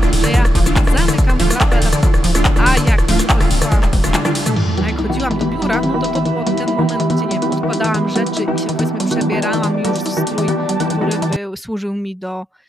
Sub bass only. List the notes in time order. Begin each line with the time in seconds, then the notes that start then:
0.03 D1
0.13 D1
0.45 D1
0.55 D1
0.66 D1
0.87 D1
0.97 D1
1.29 D1
1.40 D1
1.72 D1
1.82 D1
2.14 D1
2.24 D1
2.35 D1
2.56 D1
2.66 D1
2.98 D1
3.09 D1
3.41 D1
3.51 D1
3.83 D1
3.93 D1
4.04 D1